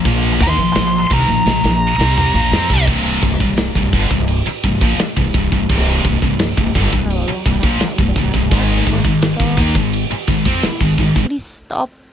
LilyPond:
<<
  \new Staff \with { instrumentName = "Lead electric guitar" } { \time 4/4 \key c \minor \tempo 4 = 85 r8 c'''4 bes''2~ bes''8 | r1 | r1 | r1 | }
  \new Staff \with { instrumentName = "Distorted electric guitar" } { \clef bass \time 4/4 \key c \minor <bes, f bes>8 <ees bes>16 <bes, f>16 <bes, f>8 <c g>16 <bes, f>16 <bes, f>16 <bes, f>8 <c g c'>8 <bes, f>16 <f c'>16 <c g>16 | <c, g, c>8 <c, g,>16 <c, g,>8 <c, g,>16 <g, d>16 <c, g,>8 r16 <c, g,>16 <bes, f>16 r16 <c, g,>16 <c, g,>16 <c, g,>16 | <c, g, c>8 <c, g,>16 <c, g,>8 <c, g,>16 <g, d>16 <c, g,>8 r16 <c, g,>16 <bes, f>16 r16 <c, g,>16 <c, g,>16 <c, g,>16 | <aes, ees aes>8 <aes, ees>16 <aes, ees>8 <aes, ees>16 <ees bes>16 <aes, ees>8 r16 <aes, ees>16 <f c'>16 r16 <aes, ees>16 <aes, ees>16 <aes, ees>16 | }
  \new Staff \with { instrumentName = "Distorted electric guitar" } { \clef bass \time 4/4 \key c \minor <bes, f bes>8 <ees bes>16 <bes, f>16 <bes, f>8 <c g>16 <bes, f>16 <bes, f>16 <bes, f>8 <c g c'>8 <bes, f>16 <f c'>16 <c g>16 | <c, g, c>8 <c, g,>16 <c, g,>8 <c, g,>16 <g, d>16 <c, g,>8 r16 <c, g,>16 <bes, f>16 r16 <c, g,>16 <c, g,>16 <c, g,>16 | <c, g, c>8 <c, g,>16 <c, g,>8 <c, g,>16 <g, d>16 <c, g,>8 r16 <c, g,>16 <bes, f>16 r16 <c, g,>16 <c, g,>16 <c, g,>16 | <aes, ees aes>8 <aes, ees>16 <aes, ees>8 <aes, ees>16 <ees bes>16 <aes, ees>8 r16 <aes, ees>16 <f c'>16 r16 <aes, ees>16 <aes, ees>16 <aes, ees>16 | }
  \new Staff \with { instrumentName = "Upright bass" } { \clef bass \time 4/4 \key c \minor bes,,8 ees,16 bes,,16 bes,,8 c,16 bes,,16 bes,,16 bes,,8 c,8 bes,,16 f,16 c,16 | c,,8 c,,16 c,,8 c,,16 g,,16 c,,8 r16 c,,16 bes,,16 r16 c,,16 c,,16 c,,16 | c,,8 c,,16 c,,8 c,,16 g,,16 c,,8 r16 c,,16 bes,,16 r16 c,,16 c,,16 c,,16 | aes,,8 aes,,16 aes,,8 aes,,16 ees,16 aes,,8 r16 aes,,16 f,16 r16 aes,,16 aes,,16 aes,,16 | }
  \new DrumStaff \with { instrumentName = "Drums" } \drummode { \time 4/4 <cymc bd>8 bd8 <cymc sn>8 bd8 sn16 sn8 sn16 toml8 sn16 bd16 | <cymc bd>8 <bd cymr>16 bd16 <cymr sn>16 bd16 <bd cymr>16 bd16 cymr8 <bd cymr>16 bd16 <cymr sn>16 bd16 <bd cymr>16 bd16 | <bd cymr>8 <bd cymr>16 bd16 <cymr sn>16 bd16 <bd cymr>16 bd16 cymr8 <bd cymr>16 bd16 <cymr sn>16 bd16 <bd cymr>16 bd16 | <cymc bd>8 <bd cymr>16 bd16 <cymr sn>16 bd16 <bd cymr>16 bd16 cymr8 <bd cymr>16 bd16 <cymr sn>16 bd16 <bd cymr>16 bd16 | }
>>